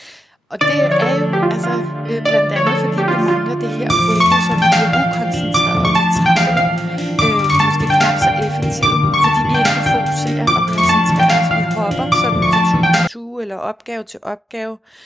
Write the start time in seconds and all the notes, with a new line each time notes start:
0.61 D3 D5
0.81 F3
0.91 C#5
1.02 A3 A4
1.23 D4
1.33 G4
1.42 F4
1.63 D3 F4
2.05 A3
2.25 D3 D5
2.46 F3
2.56 C#5
2.66 A3 A4
2.87 D4
2.98 G4
3.08 F4
3.28 D3 F4
3.70 A3
3.90 D1 F3 D6, kick, closed hi-hat, crash
4.10 A3, closed hi-hat
4.16 closed hi-hat
4.20 F2 C#6, closed hi-hat
4.26 closed hi-hat
4.30 D4 A5, closed hi-hat
4.51 D1 E3, kick, closed hi-hat
4.58 G5, closed hi-hat
4.65 closed hi-hat
4.72 F5, snare, clap, closed hi-hat
4.93 D1 F3 F5, kick
5.13 closed hi-hat
5.34 D1 D4, kick, closed hi-hat
5.54 D1 F3 D6, kick, closed hi-hat
5.75 D2 A3, kick
5.85 C#6
5.95 D4 A5, closed hi-hat
6.16 F1 E3, kick
6.26 G5
6.36 F5, snare, clap, closed hi-hat
6.47 D2, cross-stick
6.57 D1 F3 F5, kick, closed hi-hat
6.78 closed hi-hat
6.98 D4, open hi-hat
7.18 G1 D3 D6, kick, closed hi-hat
7.39 G3, closed hi-hat
7.44 closed hi-hat
7.49 G2 C#6, closed hi-hat
7.55 closed hi-hat
7.59 A#3 A5, closed hi-hat
7.80 F1 D4, kick, closed hi-hat
7.87 G5, closed hi-hat
7.94 closed hi-hat
8.01 F5, snare, clap, closed hi-hat
8.21 G1 D3 G5, kick
8.42 closed hi-hat
8.62 G1 A#3, kick, closed hi-hat
8.82 G1 D3 D6, kick, closed hi-hat
9.04 G1 G3, kick
9.14 C#6
9.24 D2 A#3 A5, closed hi-hat
9.45 G1 D4, kick
9.54 G5
9.65 F5, snare, clap, closed hi-hat
9.86 G1 D3 G5, kick, closed hi-hat
10.06 closed hi-hat
10.27 A#3, closed hi-hat
10.47 D1 F3 D6, kick, closed hi-hat
10.68 A3, closed hi-hat
10.73 closed hi-hat
10.78 F2 C#6, closed hi-hat
10.83 closed hi-hat
10.88 D4 A5, closed hi-hat
11.09 D1 E3, kick, closed hi-hat
11.16 G5, closed hi-hat
11.23 closed hi-hat
11.30 F5, snare, clap, closed hi-hat
11.50 D1 F3 F5, kick
11.71 closed hi-hat
11.91 D1 D4, kick, closed hi-hat
12.12 D1 F3 D6, kick, closed hi-hat
12.32 D2 A3, kick
12.42 C#6
12.52 D4 A5, closed hi-hat
12.73 F1 E3, kick
12.83 G5
12.94 F5, snare, clap, closed hi-hat
13.04 D2, cross-stick